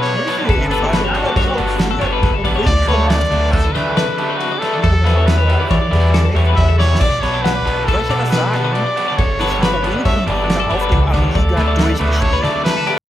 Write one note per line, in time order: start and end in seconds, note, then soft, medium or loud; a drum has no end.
0.00 0.12 B2 medium
0.00 0.13 B2 medium
0.00 0.13 F#3 medium
0.00 0.12 B3 medium
0.00 0.12 D4 medium
0.00 0.17 B4 medium
0.00 0.47 C#5 loud
0.05 ride loud
0.17 0.27 D5 medium
0.27 0.50 B2 medium
0.27 0.49 F#3 medium
0.27 0.49 B3 medium
0.27 0.49 D4 medium
0.27 0.38 B4 medium
0.27 snare soft
0.27 ride medium
0.39 0.49 D5 medium
0.45 1.20 G1 loud
0.45 0.70 B4 medium
0.45 kick loud
0.45 ride loud
0.50 0.71 A4 medium
0.68 0.99 D3 medium
0.68 0.99 G3 medium
0.68 0.99 B3 loud
0.68 0.99 D4 loud
0.68 0.91 A4 medium
0.68 0.83 B4 medium
0.68 ride medium
0.83 0.93 C#5 medium
0.89 2.21 F#4 medium
0.89 snare loud
0.89 ride loud
0.94 1.04 B4 medium
1.04 1.25 C#5 medium
1.14 1.43 D3 medium
1.14 1.42 G3 medium
1.14 1.42 B3 medium
1.14 1.42 D4 medium
1.14 ride medium
1.26 1.36 D5 medium
1.36 1.54 G2 medium
1.36 1.47 C#5 medium
1.36 kick loud
1.36 snare soft
1.36 ride loud
1.48 1.59 D5 medium
1.57 1.93 G1 medium
1.57 1.86 D3 medium
1.57 1.86 G3 medium
1.57 1.86 B3 medium
1.57 1.85 D4 loud
1.57 1.80 B4 medium
1.57 ride medium
1.79 1.90 A4 loud
1.79 snare loud
1.79 ride loud
1.91 2.01 A4 medium
2.00 2.19 G1 medium
2.00 2.30 D3 medium
2.00 2.30 G3 medium
2.00 2.29 B3 medium
2.00 2.29 D4 medium
2.00 2.12 C#5 medium
2.00 ride medium
2.13 2.34 B4 medium
2.23 2.59 G1 loud
2.23 kick loud
2.23 snare soft
2.23 ride loud
2.34 2.45 A4 medium
2.45 2.67 D3 medium
2.45 2.67 G3 medium
2.45 2.66 B3 medium
2.45 2.66 D4 medium
2.45 2.55 D5 medium
2.45 kick medium
2.45 ride medium
2.56 2.66 C#5 medium
2.66 2.84 D2 loud
2.66 2.90 D5 loud
2.66 2.88 D5 loud
2.66 kick loud
2.66 ride loud
2.87 3.23 D2 medium
2.87 3.16 D3 medium
2.87 3.16 F#3 medium
2.87 3.16 A3 medium
2.87 3.16 D4 loud
2.87 2.99 B4 medium
2.87 3.10 C#5 loud
2.87 ride medium
2.99 3.10 D5 medium
3.08 3.53 D5 loud
3.08 3.20 F#5 medium
3.08 snare loud
3.08 ride loud
3.21 3.43 D5 medium
3.31 3.67 D2 loud
3.31 3.60 D3 medium
3.31 3.60 F#3 medium
3.31 3.60 A3 medium
3.31 3.59 D4 medium
3.31 ride medium
3.43 3.53 B4 medium
3.52 3.74 A4 loud
3.52 3.64 A4 medium
3.52 kick loud
3.52 ride loud
3.64 3.75 B4 medium
3.73 4.46 D3 medium
3.73 4.03 D3 medium
3.73 4.03 F#3 medium
3.73 4.03 A3 loud
3.73 4.03 D4 loud
3.73 4.39 B4 loud
3.73 3.96 D5 medium
3.73 snare soft
3.73 ride medium
3.97 4.08 B4 medium
3.97 snare loud
3.97 ride loud
4.08 4.19 A4 medium
4.18 4.47 D3 medium
4.18 4.47 F#3 medium
4.18 4.47 A3 medium
4.18 4.46 D4 medium
4.18 4.30 G4 medium
4.18 ride medium
4.30 4.52 B4 medium
4.37 4.60 F#4 medium
4.37 ride loud
4.52 4.62 D5 medium
4.58 4.84 A3 medium
4.58 4.83 D4 loud
4.58 4.82 A4 loud
4.58 ride medium
4.62 4.84 D3 medium
4.62 4.84 F#3 medium
4.62 4.73 B4 medium
4.62 snare soft
4.73 4.84 D5 medium
4.82 5.55 E2 loud
4.82 5.28 A4 loud
4.82 5.05 A4 loud
4.82 kick loud
4.82 ride loud
5.05 5.34 E3 medium
5.05 5.33 G3 medium
5.05 5.33 B3 loud
5.05 5.33 E4 loud
5.05 5.16 B4 medium
5.05 snare soft
5.05 ride medium
5.16 5.28 C#5 medium
5.26 5.70 B4 loud
5.26 5.37 B4 medium
5.26 snare loud
5.26 ride loud
5.38 5.59 C#5 medium
5.48 5.77 E3 medium
5.48 5.77 G3 medium
5.48 5.77 B3 medium
5.48 5.76 E4 medium
5.48 ride medium
5.60 5.70 D5 medium
5.69 5.88 E3 medium
5.69 5.81 C#5 medium
5.69 6.35 D5 medium
5.69 kick loud
5.69 snare soft
5.69 ride loud
5.82 5.93 D5 medium
5.91 6.28 E2 medium
5.91 6.20 E3 medium
5.91 6.20 G3 medium
5.91 6.20 B3 medium
5.91 6.20 E4 medium
5.91 6.14 B4 medium
5.91 snare soft
5.91 ride medium
6.14 6.24 A4 medium
6.14 snare loud
6.14 ride loud
6.25 6.36 A4 medium
6.35 6.53 E2 medium
6.35 6.64 E3 medium
6.35 6.64 G3 medium
6.35 6.64 B3 medium
6.35 6.63 E4 medium
6.35 6.46 C#5 medium
6.35 ride medium
6.47 6.68 B4 medium
6.56 6.93 E2 loud
6.56 6.77 E5 loud
6.56 kick loud
6.56 snare soft
6.56 ride loud
6.68 6.79 A4 medium
6.78 7.01 E3 medium
6.78 7.01 G3 medium
6.78 7.01 B3 medium
6.78 7.00 E4 loud
6.78 7.01 C#5 loud
6.78 6.90 D5 medium
6.78 snare medium
6.90 7.01 C#5 medium
6.95 snare medium
6.99 7.19 B1 loud
6.99 7.22 D5 loud
6.99 7.24 D5 loud
6.99 kick loud
6.99 ride loud
6.99 crash loud
7.21 7.58 B1 medium
7.21 7.51 B2 medium
7.21 7.51 F#3 medium
7.21 7.51 B3 medium
7.21 7.51 D4 medium
7.21 7.33 B4 medium
7.21 7.43 C#5 loud
7.21 snare soft
7.21 ride medium
7.33 7.44 D5 medium
7.42 7.87 B4 loud
7.42 7.55 F#5 medium
7.42 snare loud
7.42 ride loud
7.56 7.78 D5 medium
7.65 8.01 B1 loud
7.65 7.94 B2 medium
7.65 7.94 F#3 medium
7.65 7.94 B3 medium
7.65 7.94 D4 medium
7.65 ride medium
7.78 7.88 B4 medium
7.85 8.29 A4 loud
7.85 8.00 A4 medium
7.85 kick loud
7.85 ride loud
8.00 8.10 B4 medium
8.09 8.81 B2 medium
8.09 8.38 B2 medium
8.09 8.38 F#3 medium
8.09 8.38 B3 loud
8.09 8.38 D4 medium
8.09 8.32 D5 medium
8.09 ride medium
8.30 8.74 B4 loud
8.30 8.43 B4 medium
8.30 snare loud
8.30 ride loud
8.43 8.54 A4 medium
8.53 8.82 B2 medium
8.53 8.81 F#3 medium
8.53 8.81 B3 medium
8.53 8.81 D4 medium
8.53 8.64 G4 medium
8.53 snare soft
8.53 ride medium
8.64 8.86 B4 medium
8.72 9.18 D5 loud
8.72 ride loud
8.86 8.97 D5 medium
8.97 9.19 B2 medium
8.97 9.18 F#3 medium
8.97 9.18 B3 medium
8.97 9.18 D4 medium
8.97 9.08 B4 medium
8.97 ride medium
9.08 9.18 D5 medium
9.17 9.90 G1 loud
9.17 9.40 A4 medium
9.17 9.63 C#5 loud
9.17 kick loud
9.17 ride loud
9.40 9.68 D3 medium
9.40 9.68 G3 medium
9.40 9.68 B3 medium
9.40 9.68 D4 loud
9.40 9.51 B4 medium
9.40 ride medium
9.51 9.61 C#5 medium
9.61 10.04 B4 loud
9.61 9.72 B4 medium
9.61 snare loud
9.61 ride loud
9.73 9.95 C#5 medium
9.83 10.12 D3 medium
9.83 10.12 G3 medium
9.83 10.12 B3 medium
9.83 10.11 D4 medium
9.83 ride medium
9.95 10.05 D5 medium
10.05 10.23 G2 medium
10.05 10.17 C#5 medium
10.05 10.25 E5 loud
10.05 kick loud
10.05 ride loud
10.17 10.27 D5 medium
10.27 10.62 G1 medium
10.27 10.55 D3 medium
10.27 10.55 G3 medium
10.27 10.55 B3 medium
10.27 10.55 D4 loud
10.27 10.49 B4 medium
10.27 11.10 D5 medium
10.27 ride medium
10.49 10.59 A4 medium
10.49 snare loud
10.49 ride loud
10.60 10.71 A4 medium
10.70 10.88 G1 medium
10.70 10.99 D3 medium
10.70 10.98 G3 medium
10.70 10.98 B3 medium
10.70 10.98 D4 medium
10.70 10.81 C#5 medium
10.70 ride medium
10.81 11.03 B4 medium
10.92 11.28 C#2 loud
10.92 kick loud
10.92 ride medium
11.03 11.14 A4 medium
11.13 11.35 D3 medium
11.13 11.35 G3 medium
11.13 11.35 B3 medium
11.13 11.35 D4 medium
11.13 11.24 D5 medium
11.13 kick medium
11.13 snare soft
11.13 ride medium
11.24 11.35 C#5 medium
11.35 11.53 D2 loud
11.35 11.97 A4 medium
11.35 11.57 D5 medium
11.35 kick loud
11.35 ride loud
11.57 11.92 D2 loud
11.57 11.85 D3 medium
11.57 11.85 F#3 medium
11.57 11.85 A3 loud
11.57 11.85 D4 loud
11.57 11.67 B4 medium
11.57 snare soft
11.57 ride medium
11.68 11.79 D5 medium
11.79 11.89 F#5 medium
11.79 snare loud
11.79 ride loud
11.89 12.11 D5 medium
11.99 12.36 D2 medium
11.99 12.28 D3 medium
11.99 12.28 F#3 medium
11.99 12.28 A3 medium
11.99 12.28 D4 medium
11.99 12.22 B4 medium
11.99 ride medium
12.11 12.22 B4 medium
12.20 12.33 A4 medium
12.20 12.43 C#5 loud
12.20 kick loud
12.20 ride loud
12.33 12.43 B4 medium
12.41 12.98 D3 medium
12.41 12.72 D3 medium
12.41 12.72 F#3 medium
12.41 12.72 A3 medium
12.41 12.71 D4 loud
12.41 12.64 D5 loud
12.41 12.65 D5 medium
12.41 ride medium
12.45 snare soft
12.64 12.98 B4 loud
12.64 12.76 B4 medium
12.64 snare loud
12.64 ride loud
12.77 12.87 A4 medium
12.86 12.98 D3 medium
12.86 12.98 F#3 medium
12.86 12.98 A3 medium
12.86 12.98 D4 medium
12.86 12.98 G4 medium
12.86 ride medium